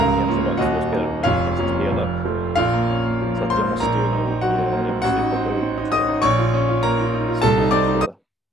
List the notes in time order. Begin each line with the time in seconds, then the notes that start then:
Already playing: C#1 C#2 A#4 F5 A#5
0.28 A#3 C#4 F4
0.57 D#1 D#2 F#4 D#5 F#5
0.92 A#3 D#4
1.24 F1 F2 F4 C#5 F5
1.58 F3 A#3 C#4
1.91 F1 F2
2.25 F3 A3 C4
2.56 A#1 F4 F5
2.73 A#3
2.90 C#4
3.05 A#3
3.22 F3
3.37 A#3
3.50 G#3 C5 C6
3.67 A#3
3.80 A#1 A#4 A#5
3.98 C4
4.13 D#4
4.28 C4
4.41 F#3 F#4 F#5
4.58 C4
4.73 A#3
4.89 C4
5.02 A1 F#4 F#5
5.19 D#4
5.34 C4
5.48 D#4
5.63 C4
5.78 D#4
5.92 C#4 D#5 D#6
6.09 D#4
6.22 A#1 C#5 C#6
6.39 F4
6.54 C#4
6.69 F4
6.83 A#3 A#4 A#5
6.99 F4
7.14 D#4
7.28 F4
7.42 C2 A4 A5
7.58 D#4
7.71 C4 D5 D6
7.88 D#4
8.01 A3 D#5 D#6